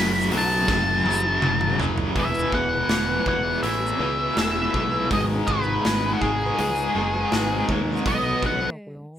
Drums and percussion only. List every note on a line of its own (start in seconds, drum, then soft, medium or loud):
0.31 open hi-hat medium
0.68 kick loud
0.68 snare medium
1.06 high tom medium
1.42 mid tom medium
1.61 mid tom medium
1.80 floor tom loud
1.98 floor tom medium
2.16 kick medium
2.16 open hi-hat soft
2.52 kick medium
2.89 snare loud
2.89 open hi-hat soft
3.26 kick medium
3.63 open hi-hat medium
4.37 snare loud
4.37 open hi-hat medium
4.74 kick medium
5.11 kick loud
5.11 open hi-hat medium
5.48 kick medium
5.85 snare loud
5.85 open hi-hat medium
6.22 kick medium
6.59 open hi-hat soft
7.32 snare loud
7.32 open hi-hat soft
7.69 kick medium
8.06 kick loud
8.06 open hi-hat soft
8.43 kick medium